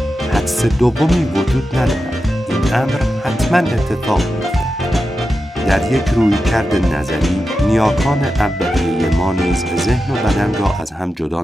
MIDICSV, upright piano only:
0, 0, Header, 1, 2, 480
1, 0, Start_track
1, 0, Tempo, 382653
1, 886, Time_signature, 4, 2, 24, 8
1, 13568, End_track
2, 0, Start_track
2, 0, Title_t, "Upright piano"
2, 0, Program_c, 0, 0
2, 4114, Note_on_c, 0, 79, 60
2, 4254, Note_off_c, 0, 79, 0
2, 4254, Note_on_c, 0, 75, 76
2, 4718, Note_off_c, 0, 75, 0
2, 4736, Note_on_c, 0, 67, 67
2, 4738, Note_on_c, 0, 72, 78
2, 5331, Note_off_c, 0, 67, 0
2, 5357, Note_off_c, 0, 72, 0
2, 7147, Note_on_c, 0, 74, 83
2, 7294, Note_off_c, 0, 74, 0
2, 7303, Note_on_c, 0, 77, 71
2, 7451, Note_off_c, 0, 77, 0
2, 7454, Note_on_c, 0, 74, 77
2, 7603, Note_off_c, 0, 74, 0
2, 7621, Note_on_c, 0, 74, 83
2, 7771, Note_off_c, 0, 74, 0
2, 7783, Note_on_c, 0, 77, 81
2, 7932, Note_off_c, 0, 77, 0
2, 7943, Note_on_c, 0, 74, 61
2, 8078, Note_off_c, 0, 74, 0
2, 8096, Note_on_c, 0, 74, 84
2, 8248, Note_off_c, 0, 74, 0
2, 8253, Note_on_c, 0, 77, 62
2, 8404, Note_on_c, 0, 74, 73
2, 8406, Note_off_c, 0, 77, 0
2, 8562, Note_off_c, 0, 74, 0
2, 8574, Note_on_c, 0, 72, 85
2, 9037, Note_off_c, 0, 72, 0
2, 12695, Note_on_c, 0, 78, 67
2, 12717, Note_off_c, 0, 78, 0
2, 12749, Note_on_c, 0, 74, 71
2, 12754, Note_on_c, 0, 79, 94
2, 12885, Note_off_c, 0, 74, 0
2, 12893, Note_off_c, 0, 79, 0
2, 12906, Note_on_c, 0, 74, 71
2, 12913, Note_on_c, 0, 79, 74
2, 13198, Note_off_c, 0, 74, 0
2, 13199, Note_off_c, 0, 79, 0
2, 13217, Note_on_c, 0, 74, 63
2, 13218, Note_on_c, 0, 79, 74
2, 13358, Note_off_c, 0, 74, 0
2, 13365, Note_off_c, 0, 79, 0
2, 13372, Note_on_c, 0, 77, 65
2, 13383, Note_on_c, 0, 82, 68
2, 13568, Note_off_c, 0, 77, 0
2, 13568, Note_off_c, 0, 82, 0
2, 13568, End_track
0, 0, End_of_file